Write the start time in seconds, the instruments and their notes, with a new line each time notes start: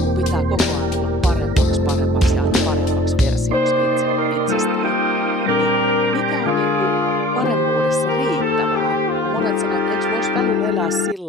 Already playing: fingered electric bass E1, tine electric piano E3 A#3 E4 G4 C5, tonewheel organ A#3 C4 G4
0.23 tonewheel organ C5, closed hi-hat
0.57 fingered electric bass E1, tine electric piano A#3 E4 G4 D5, tonewheel organ G4 A#4, snare, closed hi-hat, tambourine
0.92 closed hi-hat
1.24 fingered electric bass G1, kick, closed hi-hat, tambourine
1.54 fingered electric bass F1, tonewheel organ G3 A3 C4 D#4 A4, tine electric piano G#3 D#4 F4 C5, kick, closed hi-hat, tambourine
1.61 tine electric piano A3
1.89 closed hi-hat, tambourine
2.21 kick, snare, closed hi-hat
2.51 fingered electric bass F1, tine electric piano A3 D#4 F4, snare, closed hi-hat, tambourine
2.56 tine electric piano C5
2.62 tine electric piano D5
2.87 closed hi-hat
3.19 fingered electric bass A#1, kick, closed hi-hat, tambourine
3.50 tine electric piano C3 A#3 D#4 C5 D5, tonewheel organ A#3 D#4 D5 C6, saxophone section D#4 G4 C5
4.18 saxophone section A#4
4.48 tine electric piano G3 A#3 D#4 F4, saxophone section C4 D#4 A4, tonewheel organ F5 G5 D#6
4.83 saxophone section A#3 D#4 G4
5.46 tine electric piano A#2 G3 C4 D4 A4, saxophone section D4 G4 A#4, tonewheel organ C5 A#5 D6
5.56 tine electric piano A#4
6.13 saxophone section G4
6.43 tine electric piano D3 G#3 C#4 F4, tonewheel organ D4 G#4 F5, saxophone section F4 G#4
6.47 tine electric piano A#4
6.52 tine electric piano D4
7.41 tine electric piano D#3 A#3 D#4 G4 C5, tonewheel organ G4 C5, saxophone section G4 C5
8.08 saxophone section A#4
8.40 tine electric piano A#3 D#4 G4 A4, saxophone section A4
8.75 saxophone section G4
9.08 saxophone section F4
9.38 tine electric piano G3 D#4 F4 A4, saxophone section C4 D#4 G4, tonewheel organ F5 A5
10.36 tine electric piano G3 D#4 F4 A4